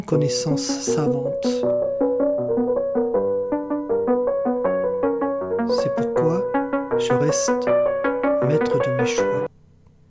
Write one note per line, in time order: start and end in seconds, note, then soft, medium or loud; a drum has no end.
0.12 0.86 B2 medium
0.12 0.83 B4 medium
0.50 0.68 C#4 medium
0.69 1.63 C#4 medium
0.87 1.62 B2 medium
0.87 1.04 A#4 medium
1.06 1.43 B3 medium
1.06 1.23 B4 medium
1.25 1.42 C#5 medium
1.44 2.38 B3 medium
1.44 1.61 B4 medium
1.63 2.37 B2 medium
1.63 1.80 D5 loud
1.82 1.98 C#5 medium
2.00 2.18 C#4 medium
2.00 2.17 B4 medium
2.20 3.14 C#4 medium
2.20 2.47 D5 medium
2.38 3.14 B2 medium
2.48 2.65 A#4 medium
2.57 2.94 B3 medium
2.67 2.75 B4 medium
2.76 2.93 C#5 medium
2.95 3.14 B3 medium
2.95 3.12 A#4 medium
3.14 3.88 G2 medium
3.14 3.85 B4 medium
3.52 3.69 D4 medium
3.70 4.65 D4 medium
3.89 4.65 G2 medium
3.89 4.06 A#4 medium
4.07 4.44 B3 medium
4.07 4.25 B4 medium
4.27 4.44 C#5 medium
4.45 4.64 B3 medium
4.45 4.63 B4 medium
4.64 5.40 F#2 loud
4.64 4.82 C#5 loud
4.84 5.00 B4 medium
5.03 5.20 C#4 medium
5.03 5.19 A#4 medium
5.21 6.16 C#4 medium
5.21 5.49 C#5 medium
5.41 6.16 F#2 medium
5.50 5.67 A#4 medium
5.59 5.96 A#3 medium
5.69 5.77 B4 medium
5.78 5.95 C#5 medium
5.97 6.16 A#3 medium
5.97 6.14 A#4 medium
6.16 6.90 B2 medium
6.16 6.87 B4 medium
6.54 6.72 C#4 medium
6.73 7.67 C#4 medium
6.91 7.66 B2 medium
6.91 7.08 A#4 medium
7.10 7.47 B3 medium
7.10 7.27 B4 medium
7.29 7.46 C#5 medium
7.48 8.42 B3 medium
7.48 7.65 B4 medium
7.67 8.41 B2 loud
7.67 7.83 D5 loud
7.86 8.02 C#5 medium
8.04 8.22 C#4 loud
8.04 8.21 B4 medium
8.23 9.18 C#4 medium
8.23 8.51 D5 medium
8.42 9.17 B2 medium
8.52 8.69 A#4 medium
8.61 8.98 B3 medium
8.71 8.79 B4 medium
8.80 8.97 C#5 medium
8.99 9.18 B3 medium
8.99 9.16 A#4 medium
9.18 9.46 G2 medium
9.18 9.46 B4 loud
9.18 riser medium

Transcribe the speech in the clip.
connaissance savante. C'est pourquoi je reste maître de mes choix.